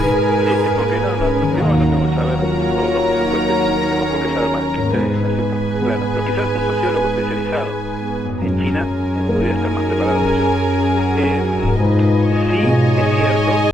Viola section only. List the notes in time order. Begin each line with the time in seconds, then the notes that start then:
Already playing: G#4 A#4
1.61 F#3 A#4
4.94 G#4 B4
8.42 G#4 A#4
11.79 G#4 D#5